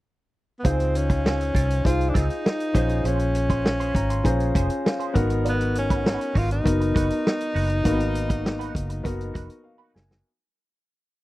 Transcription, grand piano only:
0.64 1.63 D#4 medium
0.64 1.63 F4 medium
0.64 1.63 G#4 medium
0.64 1.64 C5 medium
1.84 2.75 D#4 medium
1.84 2.73 F4 medium
1.84 2.73 G#4 medium
1.84 2.74 C5 medium
2.73 3.73 C#4 medium
2.73 3.74 F4 medium
2.73 3.74 G#4 medium
2.73 3.74 C5 medium
3.95 4.09 A#5 medium
4.10 4.24 C6 medium
4.24 5.15 C#4 medium
4.24 5.15 F4 medium
4.24 5.15 G#4 medium
4.24 5.16 C5 medium
4.24 4.53 A#5 medium
4.55 4.83 G#5 medium
4.84 5.13 F5 medium
5.13 6.13 B3 medium
5.13 6.13 D#4 medium
5.13 6.14 F#4 medium
5.13 6.14 A#4 loud
5.13 5.43 F#5 medium
6.64 7.63 B3 medium
6.64 7.63 D#4 medium
6.64 7.64 F#4 medium
6.64 7.64 A#4 medium
7.84 7.91 A#3 medium
7.84 8.84 D#4 medium
7.84 8.84 F#4 medium
7.84 8.84 A#4 medium
7.91 8.87 B3 medium
9.03 10.03 B3 medium
9.03 10.03 D#4 medium
9.03 10.03 F#4 medium
9.03 10.03 A#4 medium
9.64 9.92 F5 medium
9.95 10.23 G#5 medium

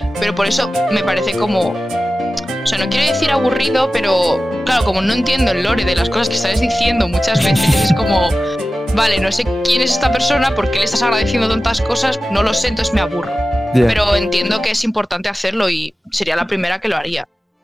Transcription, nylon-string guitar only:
0.00 0.13 D3 medium
0.00 0.16 A4 medium
0.16 0.73 F3 medium
0.45 0.92 C4 soft
0.45 0.92 F4 soft
0.45 0.92 A4 medium
0.75 1.31 C3 medium
1.03 1.26 C4 soft
1.03 1.26 F4 soft
1.03 1.27 A4 medium
1.33 1.89 A#2 medium
1.61 2.08 A#3 soft
1.61 2.08 D4 soft
1.61 2.08 F4 medium
1.91 2.47 F2 medium
2.19 2.42 A#3 soft
2.19 2.43 D4 soft
2.19 2.43 F4 medium
2.48 3.04 C3 medium
2.78 3.24 G3 soft
2.78 3.25 C4 soft
2.78 3.25 E4 medium
3.07 3.63 G2 medium
3.37 3.59 G3 soft
3.37 3.59 C4 soft
3.37 3.60 E4 soft
3.66 4.21 A2 medium
3.94 4.40 A3 soft
3.94 4.40 C#4 soft
3.94 4.40 E4 medium
4.24 4.79 E2 medium
4.52 4.75 A3 soft
4.52 4.75 C#4 soft
4.52 4.75 E4 medium
4.81 5.37 F2 medium
5.10 5.56 A3 soft
5.10 5.57 C4 soft
5.10 5.57 F4 medium
5.38 5.95 C3 medium
5.68 5.91 A3 soft
5.68 5.91 C4 soft
5.68 5.91 F4 soft
5.98 6.54 A#2 medium
6.26 6.72 A#3 soft
6.26 6.73 D4 soft
6.26 6.73 F4 medium
6.56 7.12 F2 medium
6.84 7.07 A#3 soft
6.84 7.08 D4 soft
6.84 7.08 F4 medium
7.14 7.70 C3 medium
7.42 7.89 G3 soft
7.42 7.89 C4 soft
7.42 7.89 E4 medium
7.72 8.28 G2 medium
8.01 8.24 G3 soft
8.01 8.24 C4 soft
8.01 8.24 E4 soft
8.30 8.86 D3 medium
8.58 9.05 A3 soft
8.58 9.05 D4 soft
8.58 9.06 F4 soft
8.87 9.44 A2 medium
9.16 9.40 A3 soft
9.16 9.40 D4 soft
9.16 9.40 F4 medium
9.45 10.02 F3 medium
9.75 10.21 C4 soft
9.75 10.22 F4 soft
9.75 10.22 A4 soft
10.04 10.60 C3 medium
10.33 10.56 C4 soft
10.33 10.57 F4 soft
10.33 10.57 A4 soft
10.62 11.18 C3 medium
10.91 11.38 C4 soft
10.91 11.38 E4 soft
10.91 11.38 G4 soft
11.19 11.76 G2 medium
11.48 11.72 C4 soft
11.48 11.72 E4 soft
11.48 11.73 G4 soft
11.77 12.34 A2 medium
12.07 12.54 C#4 soft
12.07 12.54 E4 soft
12.07 12.54 A4 soft
12.37 12.94 E2 medium
12.66 12.89 C#4 soft
12.66 12.89 E4 soft
12.66 12.90 A4 medium
12.95 13.51 D3 medium
13.23 13.70 D4 soft
13.23 13.70 F4 soft
13.23 13.71 A4 soft
13.53 14.10 A2 medium
13.82 14.05 D4 soft
13.82 14.06 F4 soft
13.82 14.06 A4 soft
14.11 14.65 F3 medium
14.41 14.65 C4 soft
14.41 14.65 F4 soft
14.41 14.65 A4 soft

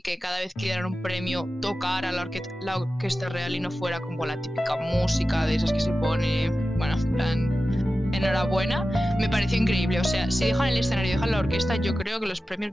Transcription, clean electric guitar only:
0.56 2.74 A2 soft
0.92 2.00 E4 soft
1.28 2.82 C4 soft
1.64 2.37 B4 soft
2.02 2.82 E4 soft
2.38 3.84 B4 soft
2.74 4.93 B2 soft
3.10 4.20 G4 soft
3.47 5.01 D4 soft
3.85 4.56 B4 soft
4.21 5.01 G4 soft
4.57 5.16 B4 soft
4.94 6.02 A2 medium
5.13 5.84 C4 soft
5.32 6.38 E4 soft
5.49 6.58 A3 soft
5.85 6.19 C4 soft
6.03 7.12 A2 medium
6.21 6.93 C4 soft
6.39 7.20 E4 soft
6.58 7.33 A3 medium
6.95 7.20 C4 soft
7.14 8.21 B2 medium
7.33 8.03 A3 soft
7.51 8.57 D4 soft
7.68 8.74 G3 soft
7.86 8.93 A4 soft
8.04 8.40 A3 soft
8.23 9.31 B2 medium
8.41 9.13 A3 soft
8.58 9.39 D4 soft
8.76 9.38 G3 soft
8.94 9.38 A4 soft
9.14 9.39 A3 soft
9.32 10.39 B2 medium
9.50 9.85 F#3 soft
9.67 10.77 B3 soft
9.86 10.21 F#3 medium
10.05 11.12 D#4 medium
10.22 10.58 F#3 soft
10.40 11.49 B2 medium
10.59 10.94 F#3 soft
10.77 11.85 B3 soft
10.95 11.30 F#3 medium
11.14 11.57 D#4 medium
11.31 11.57 F#3 soft
11.50 12.03 E3 medium
11.67 12.03 G#3 soft
11.86 12.03 B3 soft

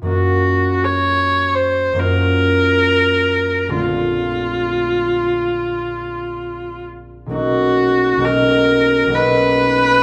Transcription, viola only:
0.08 0.86 F#4 medium
0.84 1.56 C#5 medium
1.54 2.01 C5 medium
2.00 3.75 A#4 medium
3.76 6.85 F4 medium
7.35 8.26 F#4 medium
8.25 9.16 A#4 medium
9.14 10.02 B4 medium

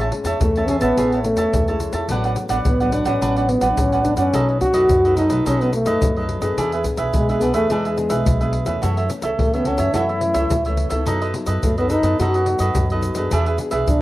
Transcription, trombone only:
0.40 0.68 A3 medium
0.67 0.79 C#4 medium
0.80 1.20 B3 medium
1.23 1.76 A3 medium
2.66 2.95 B3 medium
2.93 3.08 D4 medium
3.07 3.50 C#4 medium
3.49 3.70 B3 medium
3.71 3.80 D4 medium
3.78 4.06 C#4 medium
4.04 4.17 D4 medium
4.18 4.58 C#4 medium
4.61 5.14 F#4 loud
5.17 5.44 D#4 medium
5.47 5.63 C#4 medium
5.61 5.73 B3 medium
5.74 6.26 A3 medium
7.15 7.42 G#3 medium
7.41 7.54 B3 medium
7.55 7.73 A3 medium
7.71 8.55 G#3 medium
9.40 9.57 A3 medium
9.56 9.69 B3 medium
9.68 9.97 C#4 medium
9.95 10.79 E4 loud
11.64 11.77 A3 medium
11.78 11.92 B3 medium
11.90 12.19 D#4 medium
12.20 13.00 F#4 medium
13.88 14.01 D4 medium

